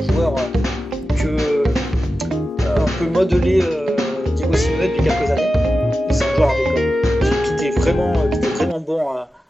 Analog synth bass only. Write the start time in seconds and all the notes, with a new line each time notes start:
0.09 G1
0.37 G2
0.55 G2
0.92 G1
1.10 G1
1.20 A#1
2.04 G1
2.22 E2
2.32 D#2
2.59 D#3
2.77 D#3
3.15 D#2
3.32 D#2
3.43 F2
4.26 D#2
4.44 E2
4.53 D#2
4.82 D#3
4.99 D#3
5.09 D#2
5.27 D#2
5.54 F2
5.65 A#1
5.83 A#2
6.10 G#2
6.38 A#2
6.66 E2
6.76 D#2
7.04 D#3
7.22 D#3
7.32 D#2
7.49 D#2
7.77 F2
7.87 F1
8.05 F2
8.33 D#2
8.60 F2